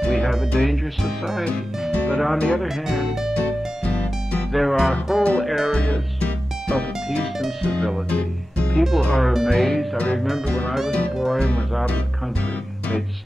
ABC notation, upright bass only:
X:1
M:4/4
L:1/8
Q:"Swing" 1/4=127
K:Cm
V:1 name="Upright bass" clef=bass
C,,4 A,,4 | D,,4 =A,,,4 | G,,,4 D,,4 | C,,4 G,,,4 |
F,,4 C,,4 | G,,4 D,,4 | C,,4 G,,4 |]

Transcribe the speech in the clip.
We have a dangerous society. Mm-hmm. But on the other hand, there are whole areas of peace and civility. People are amazed. I remember when I was a boy and was out of the country, they'd,